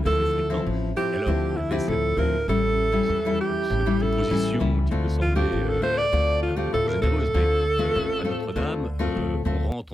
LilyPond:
<<
  \new Staff \with { instrumentName = "Alto saxophone" } { \time 4/4 \key d \minor \tempo 4 = 99 a'4 r8 g'4 e'16 g'16 a'8 bes'8 | a'4. g'4 a'4 r8 | r8 f'16 g'8 a'16 c''16 d''8. f'16 g'16 a'16 bes'16 a'8~ | a'2. r4 | }
  \new Staff \with { instrumentName = "Nylon-string guitar" } { \time 4/4 \key d \minor << { <f c' e'>8. <f c' e'>8. <f c' e'>16 r16 <f c' e'>8 r16 <f c' e'>8. <f c' e'>16 r16 | <g cis' e'>8. <g cis' e'>8 <g cis' e'>4 <g cis' e'>8. <g cis' e'>8 <g cis' e'>8 | <a c' f'>8 r16 <a c' f'>8. <a c' f'>16 r16 <a c' f'>8. <a c' f'>8. <a c' f'>16 r16 | <a c' f'>8 r16 <a c' f'>8. <a c' f'>16 r16 <a c' f'>8 r16 <a c' f'>8. <a c' f'>16 r16 | } \\ { d4 a,4 d4 a,4 | a,4 e4 a,4 e4 | d4 a,4 d4 a,4 | d4 a,4 d4 a,4 | } >> }
  \new Staff \with { instrumentName = "Upright bass" } { \clef bass \time 4/4 \key d \minor d,4 a,,8 r8 d,4 d,8 d,8 | a,,4 e,8 r8 a,,4 a,,8 cis,8 | d,4 a,,8 r8 d,4 d,8 d,8 | d,4 a,,8 r8 d,4 d,8 d,8 | }
>>